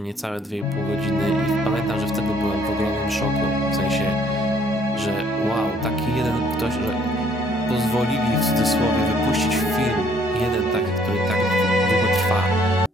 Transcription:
0.60 5.77 C#2 soft
0.60 3.19 C#3 soft
0.60 1.92 E4 medium
0.60 5.76 C#5 soft
0.60 5.78 E5 soft
0.60 5.77 G#5 soft
0.83 1.25 G#3 soft
1.04 1.41 F#3 soft
1.26 1.69 G#3 soft
1.48 1.90 G#4 soft
1.70 2.11 G#3 soft
1.91 3.21 D#4 medium
1.91 2.32 G#4 soft
2.12 3.42 G#3 soft
2.33 4.06 G#4 soft
2.56 2.98 C#5 soft
2.99 5.16 C#5 soft
3.20 5.84 C#3 soft
3.20 4.08 C#4 medium
3.43 3.85 G#3 soft
3.64 4.00 F#3 soft
3.86 4.27 G#3 soft
4.06 4.96 G#3 medium
4.06 4.50 G#4 soft
4.28 4.72 G#3 soft
4.51 4.95 G#4 soft
4.73 5.85 G#3 soft
4.95 5.79 E4 medium
4.95 5.85 G#4 soft
5.17 5.60 C#5 soft
5.39 5.75 E5 soft
5.61 5.85 C#5 soft
5.80 10.80 D#2 soft
5.80 8.31 D#3 soft
5.80 10.80 A3 soft
5.80 6.68 D#4 medium
5.80 10.80 D#5 soft
5.80 10.81 F#5 soft
5.80 10.81 A5 soft
6.02 6.43 A3 soft
6.22 6.59 G#3 soft
6.44 6.85 A3 soft
6.64 7.50 B3 medium
6.64 7.07 F#4 soft
6.86 7.28 A3 soft
7.08 7.49 F#4 soft
7.29 8.52 A3 soft
7.48 8.32 A3 medium
7.48 9.13 F#4 soft
7.92 8.27 B4 soft
8.32 10.88 D#3 soft
8.32 9.16 C#4 medium
8.53 8.93 A3 soft
8.73 9.08 G#3 soft
8.94 9.34 A3 soft
9.14 9.58 D#4 medium
9.14 9.54 F#4 soft
9.36 9.75 A3 soft
9.56 9.96 F#4 soft
9.56 9.99 G#4 medium
9.76 11.06 A3 soft
9.97 10.87 F#4 medium
9.97 11.67 F#4 soft
10.20 12.86 A5 soft
10.42 10.79 B4 soft
10.65 12.86 C#5 soft
10.84 12.86 F#2 soft
10.84 12.86 A3 medium
10.84 12.52 B4 medium
10.84 12.86 C#5 medium
10.84 12.86 F#5 medium
10.84 12.86 A5 medium
11.07 11.47 A3 soft
11.28 11.62 G#3 soft
11.48 11.88 A3 soft
11.68 12.08 F#4 soft
11.89 12.29 A3 soft
12.09 12.49 F#4 soft
12.30 12.86 A3 soft
12.50 12.86 F#4 soft
12.50 12.86 A4 medium

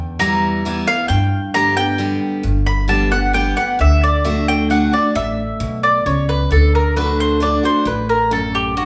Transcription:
0.00 0.60 E2 loud
0.00 0.81 E2 medium
0.19 0.62 E3 loud
0.19 0.63 G3 loud
0.19 0.63 B3 loud
0.19 0.63 E4 loud
0.19 0.83 A#5 loud
0.65 0.87 E3 medium
0.65 0.87 G3 loud
0.65 0.87 B3 medium
0.65 0.86 E4 medium
0.87 1.10 B3 medium
0.87 1.09 E4 medium
0.87 1.08 F5 loud
1.08 1.95 G2 loud
1.08 2.16 G2 medium
1.08 1.51 G5 loud
1.54 1.76 D3 medium
1.54 1.76 G3 loud
1.54 1.77 B3 loud
1.54 1.75 G4 loud
1.54 1.76 A#5 loud
1.76 1.98 B3 medium
1.76 1.98 G4 medium
1.76 2.19 G5 loud
1.98 2.42 D3 medium
1.98 2.42 G3 medium
1.98 2.42 B3 medium
1.98 2.43 G4 medium
2.43 3.51 G1 medium
2.43 3.30 G2 medium
2.66 2.89 B5 medium
2.88 3.11 D3 loud
2.88 3.11 G3 medium
2.88 3.11 B3 medium
2.88 3.10 G4 loud
2.88 3.11 A5 medium
3.11 3.33 B3 soft
3.11 3.33 G4 medium
3.11 3.34 F#5 loud
3.33 3.56 D3 medium
3.33 3.56 G3 medium
3.33 3.57 B3 loud
3.33 3.55 G4 medium
3.33 3.56 G5 medium
3.56 3.79 B3 soft
3.56 3.78 G4 medium
3.56 3.79 F#5 medium
3.79 4.87 D2 medium
3.79 4.23 D3 medium
3.79 4.02 E5 medium
4.03 4.25 D5 medium
4.24 4.68 D3 medium
4.24 4.68 A3 medium
4.24 4.68 D4 loud
4.24 4.69 F#4 loud
4.24 4.47 E5 medium
4.48 4.70 G5 loud
4.70 4.92 D3 medium
4.70 4.92 A3 medium
4.70 4.92 D4 medium
4.70 4.92 F#4 loud
4.70 4.93 F#5 medium
4.93 5.15 D4 medium
4.93 5.14 F#4 medium
4.93 5.15 D5 medium
5.15 5.51 A1 medium
5.15 6.01 A2 medium
5.15 5.79 E5 loud
5.60 5.99 B1 medium
5.60 6.03 B2 loud
5.83 6.05 D5 medium
6.06 6.44 C#2 medium
6.06 6.49 C#3 medium
6.06 6.28 C#5 medium
6.29 6.50 B4 medium
6.51 7.58 D2 medium
6.51 6.95 D3 medium
6.51 6.73 A4 medium
6.75 6.96 A#4 medium
6.96 7.39 D3 medium
6.96 7.39 A3 loud
6.96 7.40 D4 medium
6.96 7.40 F#4 medium
6.96 7.18 B4 medium
7.20 7.41 C5 medium
7.40 7.62 D3 medium
7.40 7.63 A3 medium
7.40 7.63 D4 medium
7.40 7.62 F#4 loud
7.40 7.64 D5 medium
7.63 7.86 D4 medium
7.63 7.85 F#4 medium
7.63 7.86 C5 medium
7.85 8.85 A1 medium
7.85 8.71 A2 medium
7.85 8.09 B4 medium
8.09 8.31 A#4 medium
8.31 8.74 F#2 loud
8.31 8.54 A4 medium
8.55 8.76 G4 medium
8.77 8.85 G2 medium
8.77 8.85 F#4 medium

